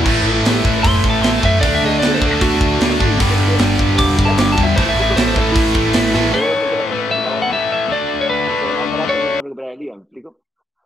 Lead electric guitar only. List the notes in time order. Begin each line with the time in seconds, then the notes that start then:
Already playing: E4
0.83 C6
1.10 A5
1.22 C6
1.33 A5
1.45 E5
1.61 D5
1.75 E5
1.86 D#5
1.99 D5
2.14 C5
2.27 A4
2.42 F#4
3.99 D6
4.25 A5
4.39 D6
4.52 A5
4.63 E5
4.76 C5
4.89 E5
5.02 E5
5.16 C5
5.27 C5
5.41 A4
5.52 E4
5.94 B4
6.34 C#5
6.93 B4
7.11 E5
7.42 F#5
7.53 E5
7.72 E5
7.92 D5
8.21 C#5
8.30 B4
9.09 C#5